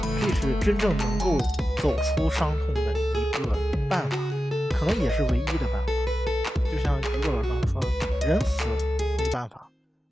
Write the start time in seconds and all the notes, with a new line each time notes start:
Already playing: F#1 F#3 F#4 E5 A5
0.03 A2 C#3 E3 A3 B5, closed hi-hat
0.22 B3, clap, closed hi-hat, open hi-hat
0.29 F#1, kick, closed hi-hat
0.35 closed hi-hat
0.42 A3, closed hi-hat
0.61 F#1, kick, closed hi-hat
0.81 G#3, clap, closed hi-hat
0.91 cross-stick
1.00 A5, clap, closed hi-hat
1.20 F#3 G#5, closed hi-hat
1.39 C#2 F#5, kick, closed hi-hat
1.44 closed hi-hat
1.49 closed hi-hat
1.54 closed hi-hat
1.59 C#2 B4, kick
1.78 C#2, kick, clap
1.88 C#5
1.98 D#5
2.17 C#2 C#5, kick
2.36 A4, clap
2.76 G#4
2.95 A4
3.15 G#4
3.34 clap
3.44 C#2, kick
3.54 G#4
3.73 C#3, kick, cross-stick
3.93 clap
4.12 F#4, clap
4.32 G#4
4.51 A4
4.71 B1 B4, kick
4.90 A1, kick, clap
5.00 C#5
5.09 D#5
5.29 B1 C#5, kick
5.48 B4, clap
5.88 A4
6.07 B4
6.27 A4
6.46 clap
6.56 B1, kick
6.65 A4
6.85 B1, kick
7.04 G#4, clap
7.14 cross-stick
7.24 clap
7.43 F#4
7.63 F#2, kick
7.82 C#2 B4, kick, closed hi-hat
8.02 C#2, kick, clap, closed hi-hat
8.11 C#5
8.21 D#5, closed hi-hat
8.41 C#2 C#5, kick, closed hi-hat
8.60 A4, clap, closed hi-hat
8.79 closed hi-hat
8.99 G#4, closed hi-hat
9.19 A4, closed hi-hat
9.25 closed hi-hat